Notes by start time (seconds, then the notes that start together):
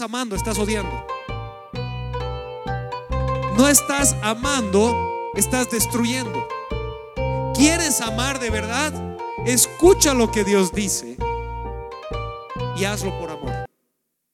0.36 A#1 A#3 A#4
0.45 A#4
0.55 A#4
0.61 A#4
0.68 A#4
0.75 A#4
0.81 G4 A#4 D5
0.90 A#4
1.09 C5
1.29 A1 G4 A#4 D5
1.73 B1 B3 B4
2.13 B4
2.20 G4 A4 B4 D5
2.66 B1 G4 B4 D5
2.92 B4
3.10 C2 C4 C5
3.20 C5
3.28 C5
3.35 C5
3.42 C5
3.48 C5
3.55 G4 C5 D#5
3.61 C5
3.77 D5
3.93 F5
3.99 C2 G4 C5 D#5
4.43 F2 F3 C5
4.87 F4 A#4 C5
5.34 C2 F4 A4 C5
5.60 C5
5.79 A#1 A#3 A#4
5.89 A#4
5.96 A#4
6.06 A#4
6.12 A#4
6.19 A#4
6.25 A4 A#4 D5
6.34 A#4
6.50 C5
6.70 A#1 A4 A#4 D5
7.17 C2 C4 A#4
7.60 G4 A4 C5 E5
8.05 C2 G4 C5 E5
8.30 C5
8.44 A#4
8.49 F2 F3 A4
8.93 F4 G4 A4
9.19 A#4
9.37 B1 F4 G4 A4
9.64 C5
9.82 A#1 A#3 A#4
9.94 A#4
10.02 A#4
10.09 A#4
10.15 A#4
10.23 F4 A#4
10.28 A#4 D5
10.36 A#4
10.44 A#4
10.53 A#4
10.60 A#4
10.73 A#1 F4 A#4 D5
11.18 A#1 A#3 A#4
11.64 G4 A#4 D5
11.92 C5
12.03 D#5
12.11 A1 G4 A#4 D5
12.50 C5
12.56 B1 B3 B4
13.00 G4 B4 D5
13.05 A4
13.43 B1 G4 B4 D5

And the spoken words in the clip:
amando, estás odiando. No estás amando, estás destruyendo. ¿Quieres amar de verdad? Escucha lo que Dios dice y hazlo por amor.